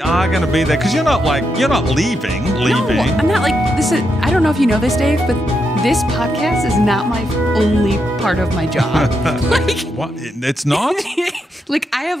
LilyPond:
<<
  \new Staff \with { instrumentName = "Flute" } { \time 4/4 \key e \major \tempo 4 = 99 b'8 dis''8 e''16 fis''16 e''4 r4. | b'8 dis''8 e''16 dis''16 fis''4 r4. | dis''8 fis''8 gis''16 a''16 gis''8 dis''8 fis''8 gis''16 a''16 gis''8 | b'8 dis''16 cis''16 b'8 cis''16 dis''16 e''4. b'8 |
r1 | }
  \new Staff \with { instrumentName = "Cavaquinho" } { \time 4/4 \key e \major <e' gis' b' dis''>16 <gis' b' dis''>16 r16 <gis' b' dis''>16 <e' gis' b' dis''>16 <gis' b' dis''>16 r16 <gis' b' dis''>16 <e' gis' b' dis''>16 <gis' b' dis''>8 <gis' b' dis''>8 <gis' b' dis''>16 <e' gis' b' dis''>16 <gis' b' dis''>16 | <dis' a' b' dis''>16 <a' b' dis''>16 r16 <a' b' dis''>16 <dis' a' b' dis''>16 <a' b' dis''>16 r16 <a' b' dis''>16 <dis' a' b' dis''>16 <a' b' dis''>8 <a' b' dis''>8 <a' b' dis''>16 <dis' a' b' dis''>16 <a' b' dis''>16 | <e' gis' b' dis''>16 <gis' b' dis''>16 r16 <gis' b' dis''>16 <e' gis' b' dis''>16 <gis' b' dis''>16 r16 <gis' b' dis''>16 <e' gis' b' dis''>16 <gis' b' dis''>8 <gis' b' dis''>8 <gis' b' dis''>16 <e' gis' b' dis''>16 <gis' b' dis''>16 | <e' gis' b' dis''>16 <gis' b' dis''>16 r16 <gis' b' dis''>16 <e' gis' b' dis''>16 <gis' b' dis''>16 r16 <gis' b' dis''>16 <e' gis' b' dis''>16 <gis' b' dis''>8 <gis' b' dis''>8 <gis' b' dis''>16 <e' gis' b' dis''>8 |
r1 | }
  \new Staff \with { instrumentName = "Nylon-string guitar" } { \time 4/4 \key e \major << { <b dis' gis'>16 <b dis' gis'>8 <b dis' gis'>8. <b dis' gis'>8 r16 <b dis' gis'>8 <b dis' gis'>8. <b dis' gis'>16 r16 | <fis a dis'>16 <fis a dis'>8 <fis a dis'>8. <fis a dis'>8. <fis a dis'>8 <fis a dis'>8. <fis a dis'>8 | <b dis' gis'>16 <b dis' gis'>8 <b dis' gis'>8. <b dis' gis'>8 r16 <b dis' gis'>8 <b dis' gis'>8. <b dis' gis'>8~ | <b dis' gis'>16 <b dis' gis'>8 <b dis' gis'>8. <b dis' gis'>8 r16 <b dis' gis'>8 <b gis'>8. <e b dis' gis'>8 |
r1 | } \\ { e4 b,4 e4 r4 | b,4 fis,4 b,4 fis,4 | e4 b,4 e4 b,4 | e4 b,4 r4 b,8 r8 |
r1 | } >> }
  \new Staff \with { instrumentName = "Bass clarinet" } { \clef bass \time 4/4 \key e \major e,4 b,8. e,16 b,16 r16 b,8 ais,8 r8 | b,4 fis,8. b,16 fis,16 r16 fis,8 fis,8 r8 | e,4 b,8. e,16 b,16 r16 b,8 b,8 r8 | e,4 b,8. e,16 b,16 r16 b,8 b,8 e,8 |
r1 | }
  \new DrumStaff \with { instrumentName = "Drums" } \drummode { \time 4/4 <hh bd ss>16 hh16 <hh ss>16 <hh bd>16 <hh bd ss>8 <hh ss>16 bd16 <hh bd ss>16 hh16 <hh ss>16 bd16 <hh bd ss>8 hh16 <hh bd ss>16 | <hh bd ss>16 hh16 <hh ss>16 <hh bd>16 <hh bd ss>8 <hh ss>16 <hh bd>16 <hh bd ss>8 <hh ss>16 bd16 <hh bd ss>16 hh16 hh16 <bd ss>16 | <hh bd ss>16 hh16 <hh ss>16 <hh bd>16 <hh bd ss>8 <hh ss>16 bd16 <hh bd ss>16 hh16 <hh ss>16 bd16 <hh bd ss>8 hh16 <hh bd ss>16 | <hh bd ss>16 hh16 <hh ss>16 <hh bd>16 <hh bd ss>8 <hh ss>16 <hh bd>16 <hh bd ss>8 <hh ss>16 bd16 <hh bd ss>16 hh16 <cymc bd>8 |
r4 r4 r4 r4 | }
>>